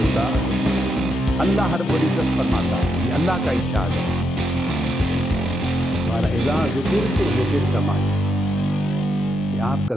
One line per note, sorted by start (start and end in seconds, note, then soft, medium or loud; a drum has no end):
0.03 0.24 C2 medium
0.03 0.65 C3 medium
0.03 0.51 G3 medium
0.03 0.51 C4 medium
0.03 0.49 D#4 medium
0.03 kick loud
0.03 open hi-hat medium
0.18 0.34 G3 soft
0.18 0.36 C4 medium
0.33 0.55 C2 medium
0.33 0.62 C3 medium
0.33 0.64 G3 medium
0.33 0.67 C4 medium
0.33 kick medium
0.33 open hi-hat medium
0.50 0.66 G3 medium
0.50 0.67 C4 medium
0.50 0.67 D#4 medium
0.50 snare soft
0.65 0.86 C2 medium
0.65 0.95 C3 medium
0.65 0.96 G3 medium
0.65 0.98 C4 medium
0.65 0.98 D#4 medium
0.65 snare loud
0.65 open hi-hat medium
0.96 1.17 C2 medium
0.96 1.43 C3 medium
0.96 1.12 G3 medium
0.96 1.12 C4 medium
0.96 1.11 D#4 medium
0.96 muted distorted electric guitar stroke soft
0.96 open hi-hat medium
1.11 1.43 G3 medium
1.11 1.41 C4 medium
1.11 muted overdriven electric guitar stroke soft
1.27 1.69 C2 medium
1.27 kick loud
1.27 open hi-hat medium
1.42 1.74 G3 medium
1.42 1.74 C4 medium
1.42 1.73 D#4 medium
1.57 1.87 C3 medium
1.57 1.89 G3 medium
1.57 1.91 C4 medium
1.57 open hi-hat soft
1.74 muted overdriven electric guitar stroke soft
1.89 2.10 G2 medium
1.89 2.20 C3 medium
1.89 2.20 G3 medium
1.89 2.22 C4 medium
1.89 2.22 D#4 medium
1.89 snare loud
1.89 open hi-hat medium
2.03 2.20 G3 medium
2.03 2.22 C4 medium
2.20 2.41 C2 medium
2.20 2.50 C3 medium
2.20 2.37 G3 medium
2.20 2.37 C4 medium
2.20 2.35 D#4 medium
2.20 open hi-hat soft
2.36 2.51 G3 soft
2.36 2.53 C4 soft
2.36 2.50 D#4 medium
2.51 2.72 F1 medium
2.51 3.13 F2 medium
2.51 3.13 C3 medium
2.51 2.99 F3 medium
2.51 2.98 A3 medium
2.51 2.97 C4 medium
2.51 kick loud
2.51 open hi-hat medium
2.65 2.81 C3 medium
2.65 2.83 F3 medium
2.81 3.03 F1 medium
2.81 3.11 F2 medium
2.81 3.13 C3 medium
2.81 3.15 F3 medium
2.81 kick medium
2.81 open hi-hat medium
2.98 3.14 F3 medium
2.98 3.15 A3 medium
2.98 3.15 C4 medium
3.13 3.34 F1 medium
3.13 4.37 F2 medium
3.13 3.43 C3 medium
3.13 3.45 F3 medium
3.13 3.46 A3 medium
3.13 3.46 C4 medium
3.13 open hi-hat medium
3.44 3.65 F1 medium
3.44 3.60 C3 medium
3.44 3.60 F3 medium
3.44 3.59 A3 medium
3.44 3.59 C4 medium
3.44 muted distorted electric guitar stroke soft
3.44 open hi-hat medium
3.59 3.92 C3 medium
3.59 3.88 F3 medium
3.59 muted overdriven electric guitar stroke medium
3.75 3.96 F1 medium
3.75 kick medium
3.75 open hi-hat medium
3.91 4.06 C3 soft
3.91 4.21 F3 medium
3.91 4.21 A3 medium
3.91 4.21 C4 medium
4.05 4.28 F1 medium
4.05 4.36 F2 medium
4.05 4.38 C3 medium
4.05 4.39 F3 medium
4.05 open hi-hat medium
4.22 muted overdriven electric guitar stroke soft
4.37 4.59 F1 medium
4.37 4.99 F2 medium
4.37 4.67 C3 medium
4.37 4.68 F3 medium
4.37 4.69 A3 medium
4.37 4.69 C4 medium
4.37 open hi-hat medium
4.52 4.68 C3 medium
4.52 4.70 F3 medium
4.68 4.89 D2 medium
4.68 4.97 F2 medium
4.68 4.99 C3 medium
4.68 4.85 F3 medium
4.68 4.84 A3 medium
4.68 4.83 C4 medium
4.68 open hi-hat soft
4.84 5.00 C3 medium
4.84 5.00 F3 medium
4.84 5.00 A3 medium
4.84 5.01 C4 medium
4.99 5.20 F1 medium
4.99 5.61 F2 medium
4.99 5.61 C3 medium
4.99 5.47 F3 medium
4.99 5.46 A3 medium
4.99 5.44 C4 medium
4.99 kick medium
4.99 open hi-hat medium
5.15 5.31 C3 medium
5.15 5.33 F3 medium
5.30 5.51 F1 medium
5.30 5.60 F2 medium
5.30 5.62 C3 medium
5.30 5.63 F3 medium
5.30 kick medium
5.30 open hi-hat medium
5.46 5.62 F3 soft
5.46 5.63 A3 medium
5.46 5.63 C4 medium
5.61 5.82 F1 medium
5.61 6.23 F2 medium
5.61 5.91 C3 medium
5.61 5.92 F3 medium
5.61 5.93 A3 medium
5.61 5.94 C4 medium
5.61 open hi-hat medium
5.92 6.13 F1 medium
5.92 6.09 C3 medium
5.92 6.08 F3 medium
5.92 6.08 A3 medium
5.92 6.08 C4 medium
5.92 muted distorted electric guitar stroke soft
5.92 open hi-hat soft
6.07 6.40 C3 soft
6.07 6.37 F3 medium
6.07 muted overdriven electric guitar stroke soft
6.23 6.64 F1 medium
6.23 kick medium
6.23 snare medium
6.39 6.54 C3 soft
6.39 6.70 F3 soft
6.39 6.70 A3 medium
6.39 6.69 C4 medium
6.53 6.83 F2 medium
6.53 6.85 C3 medium
6.53 6.86 F3 medium
6.53 snare medium
6.71 muted overdriven electric guitar stroke soft
6.85 7.06 C2 medium
6.85 7.15 F2 medium
6.85 7.16 C3 medium
6.85 7.17 F3 medium
6.85 7.17 A3 medium
6.85 7.17 C4 medium
6.85 snare medium
7.01 7.17 C3 soft
7.01 7.16 F3 medium
7.01 snare medium
7.15 9.88 G1 medium
7.15 9.88 G2 medium
7.15 9.88 D3 medium
7.15 9.88 G3 medium
7.15 9.88 B3 medium
7.15 kick medium
7.15 crash medium
7.19 9.88 D4 medium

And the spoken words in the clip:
اللہ علیہ وسلم اللہ رب العزت فرماتا ہے، یہ اللہ کا ارشاد ہے۔ قال، اذا ذکر تو ذکر تمائی کہ آپ کا